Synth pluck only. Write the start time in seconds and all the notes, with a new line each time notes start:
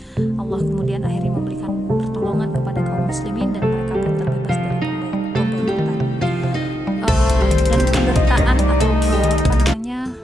0.17 C3
0.60 D#3
0.83 C3
1.04 C3
1.24 C3
1.68 G3
1.90 C3
2.33 D#3
2.54 C3
2.76 C3
2.98 C3
3.41 G3
3.62 C3
4.06 D#3
4.27 C3
4.49 C3
4.70 C3
5.13 G3
5.35 C3
5.79 D#3
6.00 C3
6.21 C3
6.43 C3
6.87 G3
7.08 C3
7.51 D#3
7.73 C3
7.94 C3
8.15 C3
8.59 G3
8.80 C3
9.23 D#3
9.45 C3
9.67 C3